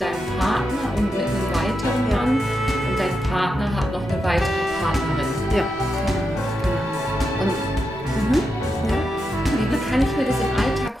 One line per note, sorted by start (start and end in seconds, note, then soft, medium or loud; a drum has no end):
0.00 1.82 D3 medium
0.00 1.79 E3 medium
0.00 1.80 G3 medium
0.00 1.82 G3 medium
0.00 4.34 B3 medium
0.00 1.79 E4 medium
0.00 4.34 E4 medium
0.00 0.16 G4 medium
0.00 4.35 B4 medium
0.00 1.80 D5 medium
0.12 0.25 B3 medium
0.12 0.25 D4 medium
0.12 0.73 F#4 medium
0.12 0.25 G4 medium
0.12 0.25 B4 medium
0.12 open hi-hat medium
0.26 0.39 G1 medium
0.26 0.40 B3 soft
0.26 0.40 D4 soft
0.26 0.40 G4 medium
0.26 0.39 C#5 medium
0.26 closed hi-hat soft
0.41 muted clean electric guitar stroke soft
0.41 kick loud
0.41 snare loud
0.41 clap medium
0.41 closed hi-hat medium
0.55 0.68 B1 medium
0.55 0.68 B3 medium
0.55 0.68 D4 medium
0.55 0.69 G4 medium
0.55 0.69 B4 medium
0.55 closed hi-hat soft
0.69 0.82 B3 medium
0.69 0.82 D4 medium
0.69 0.99 E4 medium
0.69 0.82 G4 medium
0.69 0.82 B4 medium
0.69 open hi-hat medium
0.83 0.96 G1 medium
0.83 muted clean electric guitar stroke soft
0.83 closed hi-hat medium
0.97 muted clean electric guitar stroke soft
0.97 kick medium
0.97 closed hi-hat medium
1.01 2.16 E4 loud
1.10 1.24 B3 medium
1.10 1.24 G4 medium
1.10 1.24 D5 loud
1.10 muted clean electric guitar stroke soft
1.10 closed hi-hat soft
1.24 1.51 B1 medium
1.24 1.39 B3 medium
1.24 1.39 D4 medium
1.24 1.38 G4 medium
1.24 1.38 B4 medium
1.24 open hi-hat medium
1.39 1.52 B3 medium
1.39 1.52 D4 medium
1.39 1.53 G4 medium
1.39 1.52 C#5 medium
1.39 1.52 D5 medium
1.39 closed hi-hat medium
1.53 1.79 G1 medium
1.53 muted clean electric guitar stroke soft
1.53 kick loud
1.53 snare loud
1.53 clap medium
1.53 closed hi-hat medium
1.68 muted clean electric guitar stroke soft
1.68 closed hi-hat soft
1.83 2.08 A1 loud
1.83 4.36 C#3 medium
1.83 2.08 G3 medium
1.83 4.06 A3 medium
1.83 4.36 A3 medium
1.83 2.08 E4 medium
1.83 4.06 G4 medium
1.83 4.07 B4 medium
1.83 2.08 C#5 loud
1.83 3.80 C#5 loud
1.83 open hi-hat medium
1.96 muted clean electric guitar stroke soft
1.96 closed hi-hat medium
2.10 2.36 A1 medium
2.10 2.27 A3 medium
2.10 2.25 C#4 medium
2.10 2.25 G4 medium
2.10 3.83 A4 loud
2.10 2.24 B4 medium
2.10 kick loud
2.10 closed hi-hat medium
2.25 muted clean electric guitar stroke medium
2.25 closed hi-hat soft
2.39 2.64 A1 medium
2.39 2.52 A3 medium
2.39 2.52 C#4 medium
2.39 2.52 G4 medium
2.39 2.52 B4 medium
2.39 open hi-hat medium
2.53 2.67 A3 medium
2.53 2.67 C#4 medium
2.53 2.67 G4 medium
2.53 2.66 C#5 medium
2.53 closed hi-hat soft
2.68 muted clean electric guitar stroke soft
2.68 kick loud
2.68 snare loud
2.68 clap loud
2.68 closed hi-hat medium
2.81 2.95 B1 medium
2.81 2.95 A3 medium
2.81 2.96 C#4 medium
2.81 2.96 G4 medium
2.81 2.96 B4 medium
2.81 closed hi-hat soft
2.96 3.09 A3 medium
2.96 3.09 C#4 medium
2.96 3.09 G4 medium
2.96 3.10 B4 medium
2.96 open hi-hat medium
3.11 3.23 A1 medium
3.11 muted clean electric guitar stroke soft
3.11 closed hi-hat medium
3.24 muted clean electric guitar stroke soft
3.24 kick loud
3.24 high tom medium
3.39 muted clean electric guitar stroke soft
3.39 high tom medium
3.54 3.78 C#2 medium
3.67 muted clean electric guitar stroke soft
3.67 mid tom medium
3.81 4.08 C#5 medium
3.81 muted clean electric guitar stroke soft
3.81 kick loud
3.81 mid tom medium
3.96 4.08 A1 medium
3.96 muted clean electric guitar stroke medium
4.09 4.22 E1 medium
4.09 4.36 E5 medium
4.09 floor tom loud
4.24 4.36 D#1 medium
4.24 muted clean electric guitar stroke soft
4.24 floor tom medium
4.36 4.50 E1 loud
4.36 6.34 D3 medium
4.36 6.31 E3 medium
4.36 4.53 G3 medium
4.36 6.34 G3 medium
4.36 10.88 B3 medium
4.36 4.51 D4 medium
4.36 4.51 E4 medium
4.36 6.32 E4 medium
4.36 5.21 E4 medium
4.36 10.82 E4 medium
4.36 6.34 G4 medium
4.36 6.32 G4 medium
4.36 4.51 B4 medium
4.36 4.46 C#5 medium
4.36 5.22 E5 loud
4.36 kick loud
4.36 crash medium
4.41 4.85 G4 loud
4.47 6.36 D5 medium
4.52 muted clean electric guitar stroke soft
4.66 4.79 G3 medium
4.66 4.79 D4 medium
4.66 4.79 E4 medium
4.66 4.79 B4 medium
4.66 open hi-hat medium
4.79 4.93 G1 medium
4.79 4.93 G3 soft
4.79 4.93 D4 medium
4.79 4.93 E4 medium
4.79 5.38 E4 loud
4.79 4.93 C#5 medium
4.79 closed hi-hat soft
4.94 muted clean electric guitar stroke soft
4.94 kick loud
4.94 snare loud
4.94 clap loud
4.94 closed hi-hat medium
5.08 5.21 B1 medium
5.08 5.21 G3 medium
5.08 5.21 D4 medium
5.08 5.22 E4 medium
5.08 5.22 B4 medium
5.22 5.35 G3 medium
5.22 5.35 D4 medium
5.22 5.35 E4 medium
5.22 6.34 G4 medium
5.22 5.35 B4 medium
5.22 6.34 G5 loud
5.22 open hi-hat medium
5.36 5.49 G1 medium
5.36 5.52 E4 medium
5.36 muted clean electric guitar stroke soft
5.36 closed hi-hat medium
5.50 5.96 E4 loud
5.50 muted clean electric guitar stroke soft
5.50 kick loud
5.50 snare soft
5.50 closed hi-hat medium
5.65 muted clean electric guitar stroke soft
5.79 6.03 B1 medium
5.79 5.94 G3 medium
5.79 5.94 D4 medium
5.79 5.93 E4 loud
5.79 5.94 B4 medium
5.79 open hi-hat medium
5.93 6.07 G3 medium
5.93 6.39 D4 loud
5.93 6.07 D4 medium
5.93 6.06 E4 medium
5.93 6.06 C#5 medium
5.93 closed hi-hat medium
6.08 6.32 G1 medium
6.08 muted clean electric guitar stroke soft
6.08 kick loud
6.08 snare loud
6.08 clap medium
6.08 closed hi-hat medium
6.22 muted clean electric guitar stroke soft
6.35 6.60 A1 loud
6.35 8.87 C#3 medium
6.35 10.88 G3 medium
6.35 8.57 A3 medium
6.35 8.87 A3 medium
6.35 8.06 C#4 medium
6.35 8.57 G4 medium
6.35 8.29 A4 medium
6.35 8.58 B4 medium
6.35 6.43 C5 medium
6.35 8.29 A5 loud
6.35 open hi-hat medium
6.44 8.60 C#5 medium
6.49 muted clean electric guitar stroke medium
6.49 closed hi-hat medium
6.64 6.76 A1 loud
6.64 6.80 A3 loud
6.64 6.78 C#4 medium
6.64 6.77 G4 medium
6.64 6.77 B4 loud
6.64 kick loud
6.64 closed hi-hat medium
6.78 muted clean electric guitar stroke medium
6.93 7.05 A3 medium
6.93 7.05 C#4 medium
6.93 7.05 G4 medium
6.93 7.05 B4 medium
6.93 open hi-hat medium
7.06 7.19 G1 medium
7.06 7.19 A3 medium
7.06 7.19 C#4 medium
7.06 7.19 G4 soft
7.06 7.18 C#5 medium
7.06 closed hi-hat medium
7.20 muted clean electric guitar stroke soft
7.20 kick loud
7.20 snare loud
7.20 clap loud
7.20 closed hi-hat medium
7.34 7.47 A1 medium
7.34 7.48 A3 medium
7.34 7.48 C#4 medium
7.34 7.48 G4 medium
7.34 7.49 B4 medium
7.49 7.61 A3 medium
7.49 7.61 C#4 medium
7.49 7.61 G4 medium
7.49 7.62 B4 medium
7.49 open hi-hat medium
7.63 7.75 G1 medium
7.63 muted clean electric guitar stroke soft
7.63 closed hi-hat medium
7.76 muted clean electric guitar stroke soft
7.76 kick loud
7.76 snare soft
7.76 closed hi-hat medium
7.91 muted clean electric guitar stroke soft
8.05 8.29 B1 medium
8.05 8.18 A3 medium
8.05 8.18 C#4 medium
8.05 8.18 G4 medium
8.05 8.18 B4 loud
8.05 open hi-hat medium
8.19 8.32 A3 medium
8.19 8.31 C#4 medium
8.19 8.31 G4 medium
8.19 8.31 C#5 medium
8.19 closed hi-hat medium
8.33 8.88 F#4 medium
8.33 8.88 F#5 medium
8.33 muted clean electric guitar stroke soft
8.33 kick loud
8.33 snare loud
8.33 clap medium
8.33 closed hi-hat medium
8.47 8.60 A1 medium
8.47 muted clean electric guitar stroke soft
8.60 8.74 E1 medium
8.60 8.89 A3 medium
8.60 8.88 G4 medium
8.60 8.89 B4 medium
8.60 8.90 C#5 medium
8.60 open hi-hat medium
8.75 8.88 D#1 medium
8.75 muted clean electric guitar stroke soft
8.75 closed hi-hat medium
8.88 9.01 E1 loud
8.88 10.84 D3 medium
8.88 10.82 E3 medium
8.88 10.84 E3 medium
8.88 9.05 G3 medium
8.88 9.03 D4 medium
8.88 10.82 E4 medium
8.88 9.03 E4 medium
8.88 10.00 E4 medium
8.88 10.82 G4 medium
8.88 9.34 G4 loud
8.88 9.02 B4 loud
8.88 10.83 D5 medium
8.88 10.00 E5 medium
8.88 kick loud
8.88 closed hi-hat medium
9.03 muted clean electric guitar stroke medium
9.17 9.30 G3 medium
9.17 9.30 D4 medium
9.17 9.30 E4 medium
9.17 9.30 B4 medium
9.17 open hi-hat medium
9.31 9.43 G1 medium
9.31 9.45 G3 soft
9.31 9.45 D4 soft
9.31 9.88 E4 medium
9.31 9.45 E4 medium
9.31 9.44 C#5 medium
9.31 closed hi-hat soft
9.46 muted clean electric guitar stroke medium
9.46 kick loud
9.46 snare loud
9.46 clap loud
9.46 closed hi-hat medium
9.59 9.72 B1 medium
9.59 9.72 G3 medium
9.59 9.73 D4 medium
9.59 9.74 E4 medium
9.59 9.74 B4 medium
9.74 9.86 G3 medium
9.74 9.86 D4 medium
9.74 9.86 E4 medium
9.74 9.86 B4 medium
9.74 open hi-hat medium
9.87 10.00 G1 medium
9.87 10.04 E4 medium
9.87 muted clean electric guitar stroke soft
9.87 closed hi-hat medium
10.00 10.84 G4 medium
10.00 10.88 G4 loud
10.00 10.85 G5 loud
10.00 muted clean electric guitar stroke soft
10.00 kick loud
10.00 closed hi-hat medium
10.16 muted clean electric guitar stroke soft
10.29 10.54 B1 medium
10.29 10.44 G3 medium
10.29 10.44 D4 loud
10.29 10.43 E4 medium
10.29 10.43 B4 loud
10.29 open hi-hat medium
10.44 10.57 G3 medium
10.44 10.57 D4 medium
10.44 10.56 E4 medium
10.44 10.56 C#5 medium
10.44 closed hi-hat medium
10.58 10.82 G1 medium
10.58 muted clean electric guitar stroke medium
10.58 kick loud
10.58 snare loud
10.58 clap medium
10.58 closed hi-hat medium
10.71 muted clean electric guitar stroke soft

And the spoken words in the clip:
deinem Partner und mit einem weiteren ja. Mann und dein Partner hat noch eine weitere Partnerin. Ja, genau, genau. Und mhm, ja. Wie, wie kann ich mir das im Alltag